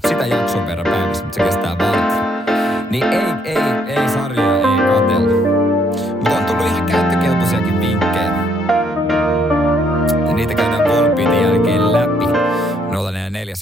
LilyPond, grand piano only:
\new Staff \with { instrumentName = "Grand piano" } { \time 4/4 \key g \minor \tempo 4 = 111 <g bes d' f'>16 r16 <g bes d' f'>8 r8 <g bes d' f'>8 r8 <g bes d' f'>8 r16 <g bes d' f'>16 <a c' ees' f'>8~ | <a c' ees' f'>16 r16 <a c' ees' f'>8 r8 <a c' ees' f'>8 r8 <a c' ees' f'>8 r16 <a c' ees' g'>8 r16 | <bes d' f' g'>8 r16 <bes d' f' g'>4 r4. r16 <c' ees' f' a'>8~ | <c' ees' f' a'>8 r16 <c' ees' f' a'>4 r4 <c' ees' f' a'>8. r8 |
<bes ees' f' bes'>8 r16 <bes ees' f' bes'>4 r4. r16 <bes ees' f' bes'>16 r16 | <bes d' f' a'>8 r16 <bes d' f' a'>4 r4 <bes d' f' c''>8. r8 | }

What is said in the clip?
Sitä jakson verran päivässä, mutta se kestää vartin. Niin ei, ei, ei sarjoja ei katella. Mutta on tullut ihan käyttökelpoisiakin vinkkejä niitä käydään Volpiitin jälkeen läpi. 0447255854.